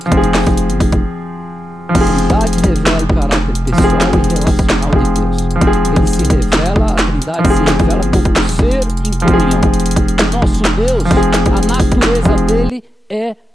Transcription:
Already playing: F3 C4 G#4
0.01 closed hi-hat
0.06 F3
0.12 F1 C4, kick, closed hi-hat
0.17 G#4
0.24 closed hi-hat
0.34 snare, clap, closed hi-hat
0.47 F1, kick, closed hi-hat
0.57 closed hi-hat
0.70 G1, closed hi-hat
0.80 F1, kick, open hi-hat
0.92 F1, kick, closed hi-hat
1.89 F3
1.95 F1 C4, kick, closed hi-hat, crash
2.01 G#4
2.07 closed hi-hat
2.18 closed hi-hat
2.30 F1, kick, closed hi-hat
2.41 closed hi-hat
2.47 closed hi-hat
2.53 closed hi-hat
2.58 closed hi-hat
2.64 F1, kick, closed hi-hat
2.76 closed hi-hat
2.86 snare, clap, closed hi-hat
2.99 closed hi-hat
3.09 F1, kick
3.22 closed hi-hat
3.32 snare, clap, closed hi-hat
3.55 closed hi-hat
3.67 closed hi-hat
3.72 F3
3.78 F1 C4, kick, closed hi-hat
3.84 G#4
3.90 closed hi-hat
4.01 snare, clap, closed hi-hat
4.13 F1, kick, closed hi-hat
4.24 closed hi-hat
4.30 closed hi-hat
4.36 closed hi-hat
4.41 closed hi-hat
4.47 F1, kick, open hi-hat
4.59 kick, closed hi-hat
4.70 snare, clap, closed hi-hat
4.82 closed hi-hat
4.90 F1 F3 C4, kick
4.96 G#4
5.05 closed hi-hat
5.16 closed hi-hat
5.38 closed hi-hat
5.51 closed hi-hat
5.56 F3
5.61 F1 C4, kick, closed hi-hat
5.67 G#4
5.73 closed hi-hat
5.84 D#1, closed hi-hat
5.96 F1, kick, closed hi-hat
6.07 closed hi-hat
6.13 closed hi-hat
6.19 C2, closed hi-hat
6.25 closed hi-hat
6.30 F1, kick, closed hi-hat
6.42 closed hi-hat
6.53 snare, clap, closed hi-hat
6.66 closed hi-hat
6.76 F1, kick
6.88 closed hi-hat
6.99 snare, clap, closed hi-hat
7.22 closed hi-hat
7.34 closed hi-hat
7.39 F3
7.44 F1 C4, kick, closed hi-hat
7.50 G#4
7.56 closed hi-hat
7.67 snare, clap, closed hi-hat
7.79 F1, kick, closed hi-hat
7.90 closed hi-hat
8.02 G1, closed hi-hat
8.13 F1, kick, open hi-hat
8.25 kick, closed hi-hat
8.36 snare, clap, closed hi-hat
8.48 D#1, closed hi-hat
8.59 F1, kick
8.71 closed hi-hat
8.82 closed hi-hat
8.90 closed hi-hat
8.97 closed hi-hat
9.05 closed hi-hat
9.13 closed hi-hat
9.20 F3, closed hi-hat
9.28 F1 C4, kick, closed hi-hat
9.34 G#4
9.40 closed hi-hat
9.51 closed hi-hat
9.63 F1, kick, closed hi-hat
9.74 closed hi-hat
9.80 closed hi-hat
9.86 closed hi-hat
9.91 closed hi-hat
9.96 F1, kick, closed hi-hat
10.08 closed hi-hat
10.19 snare, clap, closed hi-hat
10.32 closed hi-hat
10.42 F1, kick
10.54 closed hi-hat
10.65 snare, clap, closed hi-hat
10.88 closed hi-hat
11.00 closed hi-hat
11.05 F3
11.11 F1 C4, kick, closed hi-hat
11.17 G#4
11.23 closed hi-hat
11.34 snare, clap, closed hi-hat
11.46 F1, kick, closed hi-hat
11.57 closed hi-hat
11.63 closed hi-hat
11.69 closed hi-hat
11.74 closed hi-hat
11.80 F1, kick, open hi-hat
11.92 kick, closed hi-hat
12.02 snare, clap, closed hi-hat
12.15 closed hi-hat
12.23 F1 F3 C4, kick
12.28 G#4
12.38 closed hi-hat
12.49 closed hi-hat

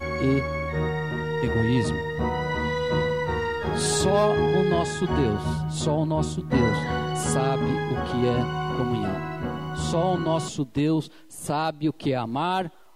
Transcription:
Already playing: D#2 C#4 D#4 F#4 C#5 C#6 F#6 G#6 C#7
0.02 D#3
0.37 D#4
0.72 D#2 D#3 F#3 D#4 F#4 A#4 A#5 A#6
1.09 D#2 D#3 D#4 F#4
1.45 D#2 D#3 D#4 F#4
1.82 D#2 D#4 F#4
2.17 D#2 D#3 F#3 D#4 F#4 B4 B5 B6
2.54 D#2 D#3 D#4 F#4
2.90 D#2 D#3 D#4 F#4
3.26 D#2 D#4 F#4 A#4 A#5 A#6
3.62 D#2 D#3 F#3 D#4 F#4 G#4 G#5 G#6
3.98 D#2 D#3 D#4 F#4
4.35 D#2 D#3 D#4 F#4
4.71 D#2 D#4 F#4
5.07 D#2 D#3 F#3 D#4 F#4 F#5 F#6
5.43 D#2 D#3 D#4 F#4
5.80 D#2 D#3 D#4 F#4
6.15 D#2 D#4 F#4
6.51 D#2 D#3 F#3 C#4 B4 B5 B6
6.88 D#2 D#3 C#4 F#4 B4 F#5 F#6
7.23 D#2 D#3 B3 C#4 G#4 G#5 C6 G#6
7.60 D#2 B3 C#4 D#4
7.95 D#2 D#3 F#3 B3 C#4 F#4 F#5 F#6
8.32 D#2 D#3 B3 C#4
8.68 D#2 D#3 B3 C#4
9.04 D#2 B3 C#4 D#4 E4 F#4 E5 E6
9.40 D#2 D#3 F#3 B3 C#4 F#4 F#5 F#6
9.76 D#2 D#3 B3 C#4
10.12 D#2 D#3 B3 C#4

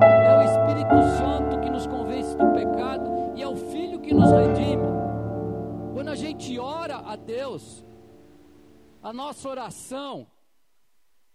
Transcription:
Already playing: A2
0.01 E5
0.90 D2 F5
2.40 A3 D4 F4 F5
4.11 D2
4.15 A2 F3
4.22 D4 F5
4.27 A4
4.32 D5

